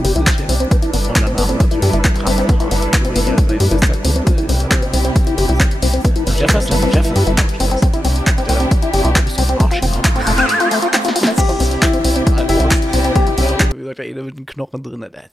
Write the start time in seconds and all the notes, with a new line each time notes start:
Already playing: C3 C4 D4 E4 G4
0.04 G1 G4, open hi-hat
0.16 C2 E4, closed hi-hat
0.27 C4, kick, clap, closed hi-hat
0.38 closed hi-hat
0.49 C2 C4, open hi-hat
0.60 C4, closed hi-hat
0.71 G3 B3 E4 A4 B4, kick, closed hi-hat
0.82 E4, closed hi-hat
0.93 G1 B3, open hi-hat
1.05 closed hi-hat
1.16 B3, kick, clap, closed hi-hat
1.27 C4, closed hi-hat
1.38 G1 B3, open hi-hat
1.49 C4, closed hi-hat
1.60 kick, closed hi-hat
1.71 E4, closed hi-hat
1.82 G2 G4, open hi-hat
1.93 G1 E4, closed hi-hat
2.04 B3, kick, clap, closed hi-hat
2.16 closed hi-hat
2.27 G1 C4, open hi-hat
2.38 C4, closed hi-hat
2.49 B3, kick, closed hi-hat
2.60 E4, closed hi-hat
2.71 G1 B3, open hi-hat
2.82 closed hi-hat
2.93 B3, kick, clap, closed hi-hat
3.05 C4, closed hi-hat
3.16 G1 B3, open hi-hat
3.27 C4, closed hi-hat
3.38 kick, closed hi-hat
3.49 E4, closed hi-hat
3.60 G2 G4, open hi-hat
3.71 G1 E4, closed hi-hat
3.82 B3, kick, clap, closed hi-hat
3.94 closed hi-hat
4.05 D2 C4, open hi-hat
4.16 C4, closed hi-hat
4.27 C3 C4 E4 G4, kick, closed hi-hat
4.38 E4, closed hi-hat
4.49 C2 C4, open hi-hat
4.60 closed hi-hat
4.71 C4, kick, clap, closed hi-hat
4.82 C4, closed hi-hat
4.93 C2 C4, open hi-hat
5.05 C4, closed hi-hat
5.16 kick, closed hi-hat
5.27 E4, closed hi-hat
5.38 G1 G4, open hi-hat
5.49 C2 E4, closed hi-hat
5.60 C4, kick, clap, closed hi-hat
5.71 closed hi-hat
5.82 C2 C4, open hi-hat
5.93 C4, closed hi-hat
6.05 G3 B3 E4 A4 B4, kick, closed hi-hat
6.16 E4, closed hi-hat
6.27 G1 B3, open hi-hat
6.38 closed hi-hat
6.49 B3, kick, clap, closed hi-hat
6.60 C4, closed hi-hat
6.71 G1 B3, open hi-hat
6.82 C4, closed hi-hat
6.93 kick, closed hi-hat
7.05 E4, closed hi-hat
7.16 G2 G4, open hi-hat
7.27 G1 E4, closed hi-hat
7.38 B3, kick, clap, closed hi-hat
7.49 closed hi-hat
7.60 G1 C4, open hi-hat
7.71 C4, closed hi-hat
7.82 C3 C4 D4 E4 G4, kick, closed hi-hat
7.94 E4, closed hi-hat
8.05 C2 C4, open hi-hat
8.16 closed hi-hat
8.27 C4, kick, clap, closed hi-hat
8.38 C4, closed hi-hat
8.49 C2 C4, open hi-hat
8.60 C4, closed hi-hat
8.71 kick, closed hi-hat
8.82 E4, closed hi-hat
8.93 G1 G4, open hi-hat
9.05 C2 E4, closed hi-hat
9.16 C4, kick, clap, closed hi-hat
9.27 closed hi-hat
9.38 C2 C4, open hi-hat
9.49 C4, closed hi-hat
9.60 A3 F4, kick, closed hi-hat, noise sweep
9.71 F4, closed hi-hat
9.82 F1 C4, open hi-hat
9.93 closed hi-hat
10.05 A3, kick, clap, closed hi-hat
10.16 C4, closed hi-hat
10.27 F1 A3, open hi-hat
10.38 C4, closed hi-hat
10.49 closed hi-hat
10.60 F4, closed hi-hat
10.71 A3, open hi-hat
10.82 F4, closed hi-hat
10.94 C4, snare, clap, closed hi-hat
11.05 F4, snare, closed hi-hat
11.16 F4, open hi-hat
11.23 A3, snare, closed hi-hat
11.38 C3 C4 D4 E4 G4, kick, closed hi-hat, crash
11.49 E4, closed hi-hat
11.60 C2 C4, open hi-hat
11.71 closed hi-hat
11.82 C4 E4, kick, clap, closed hi-hat
11.93 C4, closed hi-hat
12.04 C2 C4, open hi-hat
12.16 C4, closed hi-hat
12.27 kick, closed hi-hat
12.38 E4, closed hi-hat
12.49 G1 E4 G4, open hi-hat
12.60 C2 E4, closed hi-hat
12.71 C4, kick, clap, closed hi-hat
12.82 closed hi-hat
12.93 C2 C4, open hi-hat
13.04 C4, closed hi-hat
13.16 C4 G4, kick, closed hi-hat
13.27 E4, closed hi-hat
13.38 C2 C4, open hi-hat
13.49 closed hi-hat
13.60 C4, kick, clap, closed hi-hat